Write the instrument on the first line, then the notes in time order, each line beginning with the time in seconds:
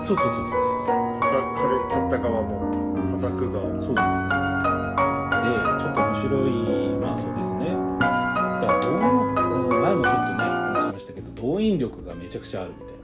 grand piano
Already playing: D#2 D#5 A#5 D#6
0.17 A#2 C#5 C#6
0.52 A#3 B4 B5
0.88 A#2 A#4 F#5 A#5
1.22 A#3 C#5 C#6
1.57 A#2 B4 B5
1.90 F2 A#4 F5 A#5
2.26 G#3
2.61 A#3 D4
2.95 F#2
3.28 F#3
3.62 A#3 D#4
3.97 F#2 F#5 C#6 F#6
4.30 C#3 F5 F6
4.64 A#3 D#5 D#6
4.98 C#3 C#5 A#5 C#6
5.32 A#3 F5 F6
5.65 C#3 D#5 D#6
5.97 G#2 C#5 G#5 C#6
6.34 F3
6.67 B3 C#4
7.02 A#1
7.36 F#3
7.70 C#4 F#4
8.00 B1 F5 B5 F6
8.36 F#3 D#5 D#6
8.69 B3 D#4 C#5 C#6
9.00 G#1 B4 G#5 B5
9.36 F3 D#5 D#6
9.71 B3 F4 C#5 C#6
10.04 A#1 F#5 D6 F#6
10.39 F3 F5 F6
10.75 A#3 D4 D#5 D#6